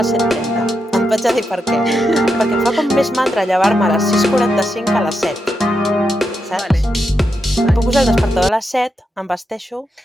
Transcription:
Already playing: A#3 G4 A4 F5
0.19 A#3 G4 A4 F5, closed hi-hat
0.31 snare
0.44 closed hi-hat
0.55 A#3 G4 A4 F5
0.69 closed hi-hat
0.93 A#3 G4 A4 F5, closed hi-hat
1.18 closed hi-hat
1.29 snare
1.42 closed hi-hat
1.67 A#3 G4 A4 F5, closed hi-hat
1.92 closed hi-hat
2.16 A#3 G4 A4 F5, closed hi-hat
2.28 snare
2.41 closed hi-hat
2.52 A#3 G4 A4 F5
2.66 closed hi-hat
2.90 G#3 F4 G4 D#5, closed hi-hat
3.15 closed hi-hat
3.26 snare
3.63 G#3 F4 G4 D#5, closed hi-hat
4.13 G#3 F4 G4 D#5, closed hi-hat
4.24 snare
4.38 closed hi-hat
4.49 G#3 F4 G4 D#5
4.62 closed hi-hat
4.86 G#3 F4 G4 D#5, closed hi-hat
5.11 closed hi-hat
5.23 snare
5.36 closed hi-hat
5.47 snare
5.60 G#3 F4 G4 D#5, closed hi-hat
5.85 closed hi-hat
6.10 closed hi-hat
6.21 snare
6.34 closed hi-hat
6.59 closed hi-hat
6.70 G1, kick
6.83 A#3 G4 A4 F5, closed hi-hat
6.95 open hi-hat
7.08 G1, closed hi-hat
7.19 kick, snare
7.33 closed hi-hat
7.44 G1, open hi-hat
7.57 A#3 G4 A4 F5, closed hi-hat
7.69 kick
7.82 F1, closed hi-hat
7.93 open hi-hat
8.06 G1 A#3 G4 A4 F5, closed hi-hat
8.18 kick, snare
8.31 G1, closed hi-hat
8.42 A#3 G4 A4 F5, open hi-hat

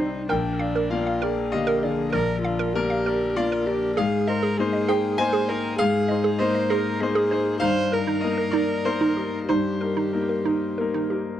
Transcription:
Already playing: C2 G3 G4
0.00 D4 D#4 C5
0.29 A#1 D4 A#4 G5
0.59 D4 D5 F5
0.76 A#4
0.90 A#3 D4 F4 D5 F5
1.07 F5
1.22 D4 G#4 A#4 D5
1.52 D3 A#3 G4 D#5 F5
1.67 A#4
1.82 D3 G#4 D5 F5
2.13 A#1 A#4 D5
2.42 D4 F4 D5 F5
2.59 A#4
2.73 A#3 D4 G4 A#4 D5
2.90 F5
3.06 D4 A#4 D5
3.36 A#3 D4 F4 D5 F5
3.52 A#4
3.66 D4 G4 D5
3.97 G#2 G#4 F5
4.27 D#4 A#4 C5 D#5
4.43 G#4
4.58 A#3 D#4 G#4 C5
4.73 D#5
4.88 D#4 G#4 C5 G5
5.18 A#3 D#4 C5 D#5 G#5
5.33 G#4
5.48 D#4 A#4 C5
5.78 G#2 G#4 F5
6.08 D#4 C5 D#5
6.24 G#4
6.38 A#3 D#4 C5 D#5
6.55 D#5
6.70 D#4 G#4 A#4 C5
7.00 A#3 D#4 G#4 C5 D#5
7.15 G#4
7.31 D#4 C5
7.60 G2 D#4 C5 F5
7.92 D#4 A#4
8.07 D#4
8.21 A#3 D#4 A#4 D#5
8.38 A#4
8.51 D#4 A#4 D5
8.85 A#3 D#4 A#4 C5
9.01 D#4
9.17 D#4 G4 A#4
9.47 G2 D#4 G4 C5
9.81 D#4 A#4
9.97 D#4
10.13 A#3 D#4 A#4
10.29 A#4
10.45 D#4 A#4
10.78 A#3 D#4 A#4
10.94 D#4
11.10 D#4 G4 A#4

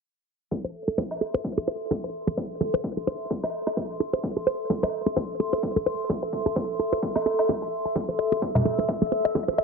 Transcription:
0.51 A4, kick
0.59 E5
0.64 C5
0.88 A4
0.96 C5 C6, kick
1.11 low woodblock
1.21 A4
1.34 C5
1.44 kick
1.57 A4
1.68 C5
1.91 A4, kick
2.04 C5
2.27 A4
2.37 C5, kick
2.61 A4, kick
2.74 C5
2.84 kick
2.97 A4
3.07 C5
3.30 A4, kick
3.44 C5, low woodblock
3.67 A4, low woodblock
3.77 C5, kick
4.00 A4
4.13 C5
4.23 kick
4.37 A4
4.47 C5
4.70 A4, kick
4.83 C5, low woodblock
5.06 A4
5.16 C5, kick
5.40 A4
5.53 C5
5.63 kick
5.76 A4
5.86 C5
6.09 A4, kick
6.23 C5
6.33 kick
6.46 A4
6.56 C5, kick
6.79 A4
6.92 C5
7.03 kick
7.16 A4, low woodblock
7.26 A4
7.39 low woodblock
7.49 A4, kick
7.62 A4
7.85 A5
7.95 A4, kick
8.09 C5
8.19 E5
8.32 A4
8.40 C5 E6, kick
8.55 E5, low conga, low woodblock
8.65 A4
8.78 C5
8.89 E5, kick
9.02 A4
9.12 C5
9.25 E5
9.35 A4, kick
9.48 C5
9.58 E5

